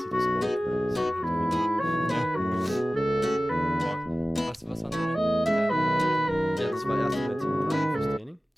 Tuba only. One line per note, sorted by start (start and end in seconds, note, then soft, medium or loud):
0.11 0.47 B1 medium
0.66 1.02 B1 medium
1.22 1.59 E2 medium
1.79 2.16 B1 medium
2.36 2.73 F#2 medium
2.93 3.30 C#2 medium
3.50 3.86 E2 medium
4.06 4.42 E2 loud
4.62 4.97 A1 medium
5.17 5.53 E2 medium
5.72 6.08 B1 medium
6.27 6.64 F#2 medium
6.83 7.20 C#2 medium
7.40 7.77 G#1 medium
7.96 8.19 C#2 medium